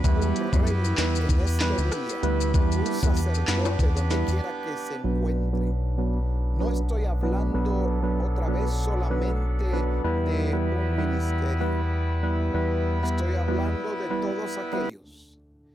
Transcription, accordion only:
0, 0, Header, 1, 2, 480
1, 0, Start_track
1, 0, Key_signature, 2, "minor"
1, 0, Tempo, 625000
1, 32, Time_signature, 4, 2, 24, 8
1, 11440, End_track
2, 0, Start_track
2, 0, Title_t, "Accordion"
2, 0, Program_c, 0, 21
2, 0, Note_on_c, 0, 71, 94
2, 33, Note_on_c, 0, 59, 79
2, 33, Note_on_c, 0, 64, 79
2, 33, Note_on_c, 0, 67, 86
2, 1934, Note_off_c, 0, 64, 0
2, 1953, Note_on_c, 0, 62, 77
2, 3842, Note_off_c, 0, 59, 0
2, 3842, Note_off_c, 0, 67, 0
2, 3842, Note_off_c, 0, 71, 0
2, 3854, Note_off_c, 0, 62, 0
2, 3872, Note_on_c, 0, 54, 80
2, 3872, Note_on_c, 0, 59, 72
2, 3872, Note_on_c, 0, 62, 69
2, 3873, Note_on_c, 0, 71, 84
2, 5774, Note_off_c, 0, 71, 0
2, 5793, Note_on_c, 0, 69, 86
2, 7682, Note_off_c, 0, 54, 0
2, 7682, Note_off_c, 0, 62, 0
2, 7694, Note_off_c, 0, 69, 0
2, 7713, Note_on_c, 0, 55, 81
2, 7713, Note_on_c, 0, 64, 73
2, 7713, Note_on_c, 0, 71, 90
2, 11440, Note_off_c, 0, 55, 0
2, 11440, Note_off_c, 0, 59, 0
2, 11440, Note_off_c, 0, 64, 0
2, 11440, Note_off_c, 0, 71, 0
2, 11440, End_track
0, 0, End_of_file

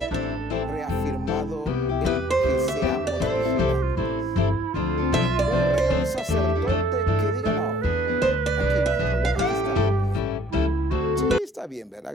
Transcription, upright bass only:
0, 0, Header, 1, 3, 480
1, 0, Start_track
1, 0, Key_signature, 0, "minor"
1, 0, Tempo, 385852
1, 147, Time_signature, 4, 2, 24, 8
1, 14160, End_track
2, 0, Start_track
2, 0, Title_t, "Upright bass"
2, 0, Program_c, 0, 32
2, 134, Note_on_c, 0, 33, 74
2, 907, Note_off_c, 0, 33, 0
2, 1100, Note_on_c, 0, 28, 65
2, 1870, Note_off_c, 0, 28, 0
2, 2060, Note_on_c, 0, 36, 74
2, 2528, Note_off_c, 0, 36, 0
2, 2542, Note_on_c, 0, 40, 84
2, 3009, Note_off_c, 0, 40, 0
2, 3029, Note_on_c, 0, 38, 70
2, 3493, Note_off_c, 0, 38, 0
2, 3509, Note_on_c, 0, 40, 83
2, 3972, Note_off_c, 0, 40, 0
2, 3984, Note_on_c, 0, 33, 79
2, 4449, Note_off_c, 0, 33, 0
2, 4465, Note_on_c, 0, 36, 87
2, 4930, Note_off_c, 0, 36, 0
2, 4941, Note_on_c, 0, 33, 79
2, 5408, Note_off_c, 0, 33, 0
2, 5420, Note_on_c, 0, 31, 89
2, 5701, Note_off_c, 0, 31, 0
2, 5898, Note_on_c, 0, 38, 78
2, 6366, Note_off_c, 0, 38, 0
2, 6376, Note_on_c, 0, 35, 97
2, 6845, Note_off_c, 0, 35, 0
2, 6854, Note_on_c, 0, 36, 80
2, 7324, Note_off_c, 0, 36, 0
2, 7340, Note_on_c, 0, 38, 87
2, 7621, Note_off_c, 0, 38, 0
2, 7821, Note_on_c, 0, 40, 82
2, 8287, Note_off_c, 0, 40, 0
2, 8304, Note_on_c, 0, 41, 93
2, 8769, Note_off_c, 0, 41, 0
2, 8787, Note_on_c, 0, 43, 75
2, 9251, Note_off_c, 0, 43, 0
2, 9270, Note_on_c, 0, 45, 80
2, 9732, Note_off_c, 0, 45, 0
2, 9748, Note_on_c, 0, 40, 77
2, 10211, Note_off_c, 0, 40, 0
2, 10228, Note_on_c, 0, 38, 84
2, 10691, Note_off_c, 0, 38, 0
2, 10706, Note_on_c, 0, 36, 78
2, 11170, Note_off_c, 0, 36, 0
2, 11187, Note_on_c, 0, 35, 81
2, 11650, Note_off_c, 0, 35, 0
2, 11666, Note_on_c, 0, 33, 79
2, 12130, Note_off_c, 0, 33, 0
2, 12139, Note_on_c, 0, 31, 91
2, 12607, Note_off_c, 0, 31, 0
2, 12622, Note_on_c, 0, 33, 78
2, 13088, Note_off_c, 0, 33, 0
2, 13109, Note_on_c, 0, 37, 86
2, 13569, Note_off_c, 0, 37, 0
2, 13576, Note_on_c, 0, 38, 80
2, 14045, Note_off_c, 0, 38, 0
2, 14054, Note_on_c, 0, 40, 89
2, 14160, Note_off_c, 0, 40, 0
2, 14160, End_track
3, 0, Start_track
3, 0, Title_t, "Muted upright bass strokes"
3, 5718, Note_on_c, 9, 29, 36
3, 5842, Note_off_c, 9, 29, 0
3, 7640, Note_on_c, 9, 29, 39
3, 7764, Note_off_c, 9, 29, 0
3, 14160, End_track
0, 0, End_of_file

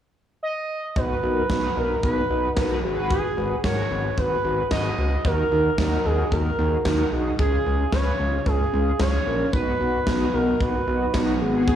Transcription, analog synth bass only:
0, 0, Header, 1, 2, 480
1, 0, Start_track
1, 0, Tempo, 535714
1, 862, Time_signature, 4, 2, 24, 8
1, 10529, End_track
2, 0, Start_track
2, 0, Title_t, "Analog synth bass"
2, 0, Program_c, 0, 38
2, 862, Note_on_c, 0, 35, 98
2, 1030, Note_off_c, 0, 35, 0
2, 1102, Note_on_c, 0, 35, 94
2, 1270, Note_off_c, 0, 35, 0
2, 1341, Note_on_c, 0, 35, 94
2, 1510, Note_off_c, 0, 35, 0
2, 1582, Note_on_c, 0, 35, 88
2, 1750, Note_off_c, 0, 35, 0
2, 1823, Note_on_c, 0, 35, 99
2, 1990, Note_off_c, 0, 35, 0
2, 2062, Note_on_c, 0, 35, 97
2, 2230, Note_off_c, 0, 35, 0
2, 2302, Note_on_c, 0, 35, 101
2, 2542, Note_on_c, 0, 32, 97
2, 2555, Note_off_c, 0, 35, 0
2, 2878, Note_off_c, 0, 32, 0
2, 3021, Note_on_c, 0, 32, 95
2, 3190, Note_off_c, 0, 32, 0
2, 3262, Note_on_c, 0, 32, 100
2, 3430, Note_off_c, 0, 32, 0
2, 3502, Note_on_c, 0, 32, 95
2, 3670, Note_off_c, 0, 32, 0
2, 3743, Note_on_c, 0, 32, 104
2, 3911, Note_off_c, 0, 32, 0
2, 3981, Note_on_c, 0, 32, 99
2, 4150, Note_off_c, 0, 32, 0
2, 4222, Note_on_c, 0, 32, 96
2, 4390, Note_off_c, 0, 32, 0
2, 4462, Note_on_c, 0, 37, 94
2, 4630, Note_off_c, 0, 37, 0
2, 4702, Note_on_c, 0, 39, 109
2, 4870, Note_off_c, 0, 39, 0
2, 4942, Note_on_c, 0, 39, 91
2, 5110, Note_off_c, 0, 39, 0
2, 5181, Note_on_c, 0, 39, 94
2, 5349, Note_off_c, 0, 39, 0
2, 5423, Note_on_c, 0, 39, 97
2, 5590, Note_off_c, 0, 39, 0
2, 5662, Note_on_c, 0, 39, 100
2, 5830, Note_off_c, 0, 39, 0
2, 5902, Note_on_c, 0, 39, 104
2, 6070, Note_off_c, 0, 39, 0
2, 6142, Note_on_c, 0, 39, 103
2, 6310, Note_off_c, 0, 39, 0
2, 6382, Note_on_c, 0, 35, 86
2, 6550, Note_off_c, 0, 35, 0
2, 6622, Note_on_c, 0, 37, 108
2, 6790, Note_off_c, 0, 37, 0
2, 6862, Note_on_c, 0, 37, 94
2, 7030, Note_off_c, 0, 37, 0
2, 7101, Note_on_c, 0, 37, 95
2, 7269, Note_off_c, 0, 37, 0
2, 7343, Note_on_c, 0, 37, 96
2, 7511, Note_off_c, 0, 37, 0
2, 7582, Note_on_c, 0, 37, 96
2, 7750, Note_off_c, 0, 37, 0
2, 7823, Note_on_c, 0, 37, 98
2, 7991, Note_off_c, 0, 37, 0
2, 8062, Note_on_c, 0, 37, 97
2, 8230, Note_off_c, 0, 37, 0
2, 8302, Note_on_c, 0, 34, 99
2, 8470, Note_off_c, 0, 34, 0
2, 8542, Note_on_c, 0, 35, 100
2, 8710, Note_off_c, 0, 35, 0
2, 8782, Note_on_c, 0, 35, 94
2, 8950, Note_off_c, 0, 35, 0
2, 9021, Note_on_c, 0, 35, 95
2, 9190, Note_off_c, 0, 35, 0
2, 9262, Note_on_c, 0, 35, 88
2, 9430, Note_off_c, 0, 35, 0
2, 9502, Note_on_c, 0, 35, 101
2, 9670, Note_off_c, 0, 35, 0
2, 9742, Note_on_c, 0, 35, 96
2, 9910, Note_off_c, 0, 35, 0
2, 9982, Note_on_c, 0, 35, 103
2, 10222, Note_on_c, 0, 32, 97
2, 10235, Note_off_c, 0, 35, 0
2, 10529, Note_off_c, 0, 32, 0
2, 10529, End_track
0, 0, End_of_file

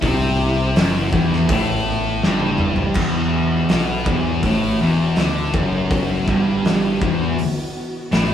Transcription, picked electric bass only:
0, 0, Header, 1, 2, 480
1, 0, Start_track
1, 0, Key_signature, 1, "minor"
1, 0, Tempo, 735294
1, 19, Time_signature, 4, 2, 24, 8
1, 5439, End_track
2, 0, Start_track
2, 0, Title_t, "Picked electric bass"
2, 0, Program_c, 0, 34
2, 18, Note_on_c, 0, 36, 104
2, 472, Note_off_c, 0, 36, 0
2, 497, Note_on_c, 0, 30, 111
2, 720, Note_off_c, 0, 30, 0
2, 735, Note_on_c, 0, 28, 101
2, 959, Note_off_c, 0, 28, 0
2, 975, Note_on_c, 0, 33, 103
2, 1429, Note_off_c, 0, 33, 0
2, 1458, Note_on_c, 0, 31, 78
2, 1911, Note_off_c, 0, 31, 0
2, 1931, Note_on_c, 0, 28, 102
2, 2387, Note_off_c, 0, 28, 0
2, 2423, Note_on_c, 0, 35, 102
2, 2643, Note_off_c, 0, 35, 0
2, 2652, Note_on_c, 0, 28, 98
2, 2877, Note_off_c, 0, 28, 0
2, 2892, Note_on_c, 0, 33, 102
2, 3118, Note_off_c, 0, 33, 0
2, 3139, Note_on_c, 0, 28, 90
2, 3361, Note_off_c, 0, 28, 0
2, 3375, Note_on_c, 0, 38, 78
2, 3599, Note_off_c, 0, 38, 0
2, 3614, Note_on_c, 0, 30, 104
2, 4070, Note_off_c, 0, 30, 0
2, 4098, Note_on_c, 0, 31, 92
2, 4552, Note_off_c, 0, 31, 0
2, 4582, Note_on_c, 0, 28, 91
2, 4804, Note_off_c, 0, 28, 0
2, 5305, Note_on_c, 0, 33, 94
2, 5439, Note_off_c, 0, 33, 0
2, 5439, End_track
0, 0, End_of_file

